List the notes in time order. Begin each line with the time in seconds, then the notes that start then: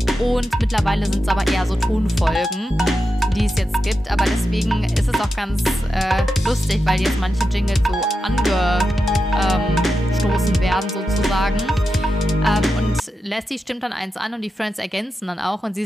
0.00 A#1, closed hi-hat
0.08 D#1, snare, closed hi-hat, low woodblock
0.43 closed hi-hat
0.53 kick, low woodblock
0.61 kick
0.70 closed hi-hat
0.78 G#1, kick, closed hi-hat
0.88 low woodblock
1.05 closed hi-hat
1.13 closed hi-hat
1.30 G#1, low woodblock
1.40 A#1, closed hi-hat
1.47 snare, closed hi-hat
1.82 closed hi-hat, low woodblock
2.10 closed hi-hat
2.17 kick, closed hi-hat
2.27 low woodblock
2.35 G#5
2.44 G#5, closed hi-hat
2.52 closed hi-hat
2.70 G#1
2.79 A#1 F#5, closed hi-hat, low woodblock
2.87 F#5, snare, closed hi-hat
3.05 G#1
3.22 closed hi-hat, low woodblock
3.32 kick
3.40 kick
3.49 closed hi-hat
3.57 kick, closed hi-hat
3.74 low woodblock
3.84 closed hi-hat
3.92 closed hi-hat
4.09 G#1
4.19 A#1, closed hi-hat, low woodblock
4.26 snare, closed hi-hat
4.61 closed hi-hat
4.71 low woodblock
4.89 closed hi-hat
4.96 kick, closed hi-hat
5.14 snare, low woodblock
5.24 kick, closed hi-hat
5.31 closed hi-hat
5.49 G#1
5.59 A#1, closed hi-hat
5.66 D#1, snare, closed hi-hat, low woodblock
6.01 closed hi-hat
6.11 kick, cross-stick, low woodblock
6.18 kick, cross-stick
6.28 cross-stick, closed hi-hat
6.36 G#1 G#3 D#4 A#4 D#5, kick, closed hi-hat, crash
6.45 low woodblock
6.63 closed hi-hat
6.71 closed hi-hat
6.88 G#1, low woodblock
6.98 A#1, closed hi-hat
7.06 snare, closed hi-hat
7.41 closed hi-hat, low woodblock
7.68 closed hi-hat
7.76 kick, closed hi-hat
7.85 low woodblock
7.93 G#5
8.03 G#5, closed hi-hat
8.11 closed hi-hat
8.28 G#1
8.38 A#1, closed hi-hat, low woodblock
8.45 snare, closed hi-hat
8.63 G#1
8.80 closed hi-hat, low woodblock
8.90 kick
8.98 kick
9.07 G#5, closed hi-hat
9.15 kick, closed hi-hat
9.33 low woodblock
9.42 closed hi-hat
9.50 closed hi-hat
9.68 G#1
9.77 A#1, closed hi-hat, low woodblock
9.85 snare, closed hi-hat
10.20 closed hi-hat
10.29 low woodblock
10.31 low woodblock
10.35 low woodblock
10.47 closed hi-hat
10.55 kick, closed hi-hat
10.72 low woodblock
10.82 closed hi-hat
10.89 closed hi-hat
11.07 G#1
11.16 A#1, closed hi-hat
11.24 D#1, snare, closed hi-hat, low woodblock
11.59 closed hi-hat
11.69 kick, low woodblock
11.77 kick
11.86 closed hi-hat
11.94 G#1, kick, closed hi-hat
12.04 low woodblock
12.21 closed hi-hat
12.29 closed hi-hat
12.46 G#1, low woodblock
12.56 A#1, closed hi-hat
12.64 snare, closed hi-hat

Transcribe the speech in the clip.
Und mittlerweile sind es aber eher so Tonfolgen die es jetzt gibt. Aber deswegen ist es auch ganz äh, lustig, weil jetzt manche Jingles so angestoßen ähm, werden, sozusagen. Ähm, und Leslie stimmt dann eins an und die Friends ergänzen dann auch und sie